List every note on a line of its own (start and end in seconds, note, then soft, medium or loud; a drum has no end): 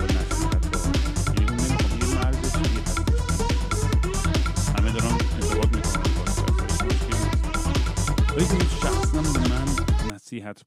0.00 0.21 G4 loud
0.10 kick loud
0.10 snare loud
0.10 closed hi-hat medium
0.20 0.27 G1 medium
0.20 0.23 E3 loud
0.20 closed hi-hat medium
0.31 0.38 G1 loud
0.31 0.34 E4 medium
0.31 0.53 E4 loud
0.31 open hi-hat loud
0.31 high woodblock soft
0.41 0.49 G1 medium
0.41 0.46 D3 medium
0.41 closed hi-hat medium
0.52 kick loud
0.52 closed hi-hat medium
0.52 high woodblock soft
0.63 0.70 E1 medium
0.63 0.67 E3 loud
0.63 0.78 E4 medium
0.63 closed hi-hat medium
0.73 0.80 E1 loud
0.73 0.76 G3 medium
0.73 open hi-hat loud
0.73 high woodblock medium
0.84 0.91 E1 loud
0.84 0.91 E3 medium
0.84 1.06 D4 loud
0.84 closed hi-hat medium
0.95 0.99 E4 loud
0.95 kick loud
0.95 snare loud
0.95 closed hi-hat medium
1.05 1.12 G1 medium
1.05 1.10 E3 loud
1.05 closed hi-hat medium
1.05 high woodblock soft
1.16 1.23 G1 loud
1.16 1.20 F3 medium
1.16 open hi-hat loud
1.24 1.34 G1 medium
1.24 1.31 D3 medium
1.24 10.10 B5 medium
1.24 closed hi-hat medium
1.24 high woodblock soft
1.37 1.40 G3 medium
1.37 1.60 A4 loud
1.37 kick loud
1.37 closed hi-hat medium
1.48 1.55 B1 medium
1.48 1.51 D3 medium
1.48 closed hi-hat medium
1.48 high woodblock medium
1.58 1.66 B1 loud
1.58 1.65 E3 loud
1.58 open hi-hat loud
1.69 1.76 B1 medium
1.69 1.76 E3 medium
1.69 1.91 A4 loud
1.69 closed hi-hat medium
1.80 1.84 E4 loud
1.80 kick loud
1.80 snare loud
1.80 closed hi-hat medium
1.80 high woodblock soft
1.90 1.97 E1 medium
1.90 1.95 E3 loud
1.90 closed hi-hat medium
2.01 2.08 E1 loud
2.01 2.06 F3 medium
2.01 2.23 G4 loud
2.01 open hi-hat loud
2.01 high woodblock soft
2.12 2.19 E1 medium
2.12 2.16 E4 medium
2.12 closed hi-hat medium
2.22 2.25 B3 medium
2.22 kick loud
2.22 closed hi-hat medium
2.22 high woodblock medium
2.33 2.40 D1 medium
2.33 2.40 D3 medium
2.33 2.48 F4 medium
2.33 closed hi-hat medium
2.44 2.51 E1 loud
2.44 2.46 F3 medium
2.44 open hi-hat loud
2.54 2.61 E1 medium
2.54 2.66 E3 medium
2.54 2.77 E4 loud
2.54 closed hi-hat medium
2.54 high woodblock soft
2.65 2.69 F3 medium
2.65 kick loud
2.65 snare loud
2.65 closed hi-hat medium
2.76 2.83 E1 medium
2.76 closed hi-hat medium
2.76 high woodblock soft
2.86 2.93 E1 loud
2.86 2.91 F3 medium
2.86 open hi-hat loud
2.97 3.04 E1 medium
2.97 3.01 E4 medium
2.97 closed hi-hat medium
2.97 high woodblock medium
3.07 3.10 E3 medium
3.07 3.30 B4 loud
3.07 kick loud
3.07 closed hi-hat medium
3.18 3.25 E1 medium
3.18 3.21 D3 medium
3.18 closed hi-hat medium
3.29 3.36 E1 loud
3.29 3.35 E3 medium
3.29 open hi-hat loud
3.29 high woodblock soft
3.39 3.46 E1 medium
3.39 3.42 G3 medium
3.39 3.62 B4 loud
3.39 closed hi-hat medium
3.50 kick loud
3.50 snare loud
3.50 closed hi-hat medium
3.50 high woodblock soft
3.61 3.68 G1 medium
3.61 3.63 E3 loud
3.61 closed hi-hat medium
3.71 3.78 G1 loud
3.71 3.74 E4 medium
3.71 3.94 A4 loud
3.71 open hi-hat loud
3.71 high woodblock medium
3.82 3.89 G1 medium
3.82 3.86 D3 medium
3.82 closed hi-hat medium
3.93 kick loud
3.93 closed hi-hat medium
4.03 4.10 E1 medium
4.03 4.08 E3 loud
4.03 4.18 G4 medium
4.03 closed hi-hat medium
4.03 high woodblock soft
4.14 4.21 E1 loud
4.14 4.17 G3 medium
4.14 open hi-hat loud
4.24 4.32 E1 loud
4.24 4.31 E3 medium
4.24 4.47 E4 medium
4.24 closed hi-hat medium
4.24 high woodblock soft
4.35 4.40 E4 loud
4.35 kick loud
4.35 snare loud
4.35 closed hi-hat medium
4.46 4.53 G1 medium
4.46 4.50 E3 loud
4.46 closed hi-hat medium
4.46 high woodblock medium
4.56 4.63 G1 loud
4.56 4.61 F3 medium
4.56 open hi-hat loud
4.67 4.74 G1 medium
4.67 4.72 D3 medium
4.67 closed hi-hat medium
4.78 4.80 G3 medium
4.78 5.00 B4 loud
4.78 kick loud
4.78 closed hi-hat medium
4.78 high woodblock soft
4.88 4.95 B1 medium
4.88 4.91 D3 medium
4.88 closed hi-hat medium
4.99 5.06 B1 loud
4.99 5.06 E3 loud
4.99 open hi-hat loud
4.99 high woodblock soft
5.09 5.17 B1 medium
5.09 5.16 E3 medium
5.09 5.32 B4 loud
5.09 closed hi-hat medium
5.20 5.25 E4 loud
5.20 kick loud
5.20 snare loud
5.20 closed hi-hat medium
5.20 high woodblock medium
5.31 5.38 E1 medium
5.31 5.35 E3 loud
5.31 closed hi-hat medium
5.41 5.49 E1 loud
5.41 5.46 F3 medium
5.41 5.64 A4 loud
5.41 open hi-hat loud
5.52 5.59 E1 medium
5.52 5.57 E4 medium
5.52 closed hi-hat medium
5.52 high woodblock soft
5.63 5.65 B3 medium
5.63 kick loud
5.63 closed hi-hat medium
5.73 5.80 D1 medium
5.73 5.80 D3 medium
5.73 5.88 F4 medium
5.73 closed hi-hat medium
5.73 high woodblock soft
5.84 5.91 E1 loud
5.84 5.87 E3 medium
5.84 open hi-hat loud
5.95 6.02 E1 loud
5.95 5.97 E3 medium
5.95 6.17 E4 loud
5.95 high woodblock medium
6.05 6.08 G3 medium
6.05 kick loud
6.05 snare loud
6.05 closed hi-hat medium
6.16 6.23 G1 medium
6.16 6.21 F3 medium
6.16 closed hi-hat medium
6.27 6.34 G1 loud
6.27 6.31 G3 medium
6.27 open hi-hat loud
6.27 high woodblock soft
6.37 6.44 G1 medium
6.37 6.40 F4 medium
6.37 closed hi-hat medium
6.48 6.51 E3 medium
6.48 6.70 G4 loud
6.48 kick loud
6.48 closed hi-hat medium
6.58 6.66 E1 medium
6.58 6.61 D3 medium
6.58 closed hi-hat medium
6.58 high woodblock soft
6.69 6.76 E1 loud
6.69 6.76 E3 medium
6.69 open hi-hat loud
6.80 6.87 E1 medium
6.80 6.83 G3 medium
6.80 7.02 G4 loud
6.80 closed hi-hat medium
6.80 high woodblock medium
6.90 kick loud
6.90 snare loud
6.90 closed hi-hat medium
7.01 7.08 G1 medium
7.01 7.04 E3 loud
7.01 closed hi-hat medium
7.12 7.19 G1 loud
7.12 7.14 E4 medium
7.12 7.34 E4 medium
7.12 open hi-hat loud
7.12 high woodblock soft
7.22 7.29 G1 medium
7.22 7.27 D3 medium
7.22 closed hi-hat medium
7.33 7.36 B3 medium
7.33 kick loud
7.33 closed hi-hat medium
7.33 high woodblock soft
7.44 7.51 E1 medium
7.44 7.48 E3 loud
7.44 7.59 E4 medium
7.44 closed hi-hat medium
7.54 7.61 E1 loud
7.54 7.57 G3 medium
7.54 open hi-hat loud
7.54 high woodblock medium
7.65 7.72 E1 medium
7.65 7.72 E3 medium
7.65 7.87 D4 loud
7.65 closed hi-hat medium
7.75 7.80 E4 loud
7.75 kick loud
7.75 snare loud
7.75 closed hi-hat medium
7.86 7.93 G1 medium
7.86 7.91 E3 loud
7.86 closed hi-hat medium
7.86 high woodblock soft
7.97 8.04 G1 loud
7.97 8.01 F3 medium
7.97 open hi-hat loud
8.07 8.14 G1 medium
8.07 8.12 D3 medium
8.07 closed hi-hat medium
8.07 high woodblock soft
8.18 8.21 G3 medium
8.18 8.40 A4 loud
8.18 kick loud
8.18 closed hi-hat medium
8.29 8.36 B1 medium
8.29 8.31 D3 medium
8.29 closed hi-hat medium
8.29 high woodblock medium
8.39 8.46 B1 loud
8.39 8.46 E3 loud
8.39 open hi-hat loud
8.50 8.57 B1 medium
8.50 8.57 E3 medium
8.50 8.72 A4 loud
8.50 closed hi-hat medium
8.61 8.65 E4 loud
8.61 kick loud
8.61 snare loud
8.61 closed hi-hat medium
8.61 high woodblock soft
8.71 8.78 E1 medium
8.71 8.76 E3 loud
8.71 closed hi-hat medium
8.82 8.89 E1 loud
8.82 8.86 F3 medium
8.82 9.04 G4 loud
8.82 open hi-hat loud
8.82 high woodblock soft
8.93 9.00 E1 medium
8.93 8.97 E4 medium
8.93 closed hi-hat medium
9.03 kick loud
9.03 closed hi-hat medium
9.03 high woodblock medium
9.14 9.21 D1 medium
9.14 9.21 D3 medium
9.14 9.29 F4 medium
9.14 closed hi-hat medium
9.24 9.32 E1 loud
9.24 9.27 F3 medium
9.24 open hi-hat loud
9.35 9.42 E1 loud
9.35 9.47 E3 medium
9.35 9.57 E4 loud
9.35 closed hi-hat medium
9.35 high woodblock soft
9.46 9.50 F3 medium
9.46 kick loud
9.46 snare loud
9.46 closed hi-hat medium
9.56 9.63 E1 medium
9.56 closed hi-hat medium
9.56 high woodblock soft
9.67 9.74 E1 loud
9.67 9.72 F3 medium
9.67 open hi-hat loud
9.78 9.85 E1 medium
9.78 9.82 E4 medium
9.78 high woodblock medium
9.88 9.91 E3 medium
9.88 10.10 A4 loud
9.88 kick loud
9.88 closed hi-hat medium
9.99 10.06 E1 medium
9.99 10.02 D3 medium
9.99 closed hi-hat medium